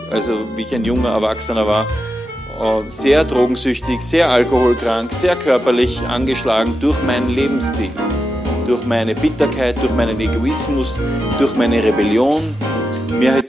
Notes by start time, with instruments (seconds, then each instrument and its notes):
Already playing: upright bass E2
0.12 grand piano G3 C4 C#4 F4, trumpet section F4 C5 C#5 G5, saxophone section C5, open hi-hat
0.24 upright bass D#2, kick, open hi-hat
0.72 high tom
0.83 upright bass C#2, high tom
0.95 upright bass D2, grand piano A3 C4 D4 F4, trumpet section F4 C5 D5 A5, kick, crash
1.31 saxophone section A4, closed hi-hat
1.54 grand piano A3 C4 D4 F4, open hi-hat
1.66 upright bass A1, kick, open hi-hat
1.72 saxophone section C5
1.89 kick, ride
1.93 saxophone section A#4
2.25 upright bass C2, saxophone section A4
2.37 upright bass F1, kick, open hi-hat
2.62 trumpet section G4 D5 D#5 A5
2.73 closed hi-hat
2.89 saxophone section F#4
2.95 upright bass E1, grand piano A3 D4 D#4 G4, saxophone section G4, open hi-hat
3.09 upright bass C2, kick, open hi-hat
3.34 trumpet section G4 D5 D#5 C6
3.46 closed hi-hat
3.69 open hi-hat
3.81 upright bass A#1, trumpet section G4 C5 D5 A#5, kick, open hi-hat
4.17 saxophone section G4, closed hi-hat
4.40 grand piano C4 D4 F4 G4, open hi-hat
4.52 upright bass D2, saxophone section C5, kick, open hi-hat
4.77 saxophone section A#4
4.88 closed hi-hat
5.03 saxophone section F4
5.11 upright bass F#2, saxophone section G#4, snare, ride
5.24 upright bass F2
5.59 grand piano C4 D#4 G4 G#4, saxophone section F4, snare, closed hi-hat
5.76 saxophone section A4
5.82 upright bass A1, trombone section D3 F3 A#3, saxophone section A#4, kick, open hi-hat
5.95 upright bass A#1, trumpet section F4 A#4 D5 G#5, kick, open hi-hat
6.18 kick
6.30 trumpet section F4 A#4 D5 G#5, closed hi-hat
6.54 grand piano D#3 A#3 D4 F4 A#4, muted upright bass stroke
6.66 upright bass D#2, kick, ride
6.90 trombone section D#3 G3 C4, saxophone section A#3 D#4 G4 C5, kick, crash
7.02 upright bass G2, grand piano G3 A#3 D4 D#4 F4, hi-hat pedal
7.25 kick
7.36 upright bass F2, trombone section D#3 G3 A#3, saxophone section G3 D4 D#4 A#4, snare, ride
7.61 trumpet section D#4 A#4 D5 G5, muted upright bass stroke, kick
7.73 upright bass D#2, kick, snare, hi-hat pedal, ride
7.94 trombone section B2 F3 G#3, saxophone section F3 B3 D#4 G#4, grand piano C#4, trumpet section D#4 B4 C#5 F5, muted upright bass stroke, ride
7.98 grand piano G#3 B3 D#4 F4
8.09 upright bass C#2, kick, ride
8.33 kick
8.45 upright bass D#2, grand piano G#3 B3 C#4 D#4 F4, snare, hi-hat pedal, ride
8.67 trombone section G#2 B2 F3, saxophone section G#3 B3 D#4 F4, ride
8.81 upright bass G#1, kick, ride
9.16 upright bass A#1, kick, snare, hi-hat pedal, ride
9.40 grand piano G3 A#3 C4 D4 F4, trumpet section D#4 C5 D5 A#5, ride
9.53 upright bass C2, kick, ride
9.76 trombone section D#3 G3 C4, saxophone section A#3 D#4 G4 C5, snare, ride
9.88 upright bass D2, grand piano G3 A#3 C4 D4 D#4, hi-hat pedal
10.00 upright bass C2
10.12 upright bass A#1, ride
10.24 upright bass D#2, trombone section D#3 G3 A#3, saxophone section G3 D4 D#4 A#4, kick, ride
10.47 trombone section D#3 G3 C4, saxophone section A#3 D#4 G4 C5, trumpet section D#4 C5 D5 A#5, snare
10.60 upright bass C2, kick, snare, hi-hat pedal, ride
10.83 ride
10.95 upright bass A#1, trombone section C#3 F3 A#3, saxophone section G#3 C#4 F4 A#4, kick, ride
11.19 trombone section F3 G#3 D#4, saxophone section C#4 G#4 A#4 D#5
11.31 upright bass F2, kick, snare, hi-hat pedal, ride
11.54 trombone section C#3 G3 C#4, grand piano G3 B3 C#4 D#4 F#5, saxophone section B3 F#4 G4 C#5, ride
11.67 upright bass D#2, kick
11.89 trumpet section D#4 B4 C#5 G5, ride
12.01 upright bass F#2, kick, snare, hi-hat pedal, ride
12.25 muted upright bass stroke
12.37 upright bass G#2, kick, ride
12.60 trombone section D#3 G3 C4, saxophone section A#3 D#4 G4 C5, snare, ride
12.73 upright bass G2, grand piano G3 A#3 C4 D#4 F4, hi-hat pedal
12.96 ride
13.08 upright bass F2, trombone section D#3 G3 A#3, saxophone section G3 C4 D#4 A#4, kick, ride
13.32 trumpet section F4 A#4 C5 G5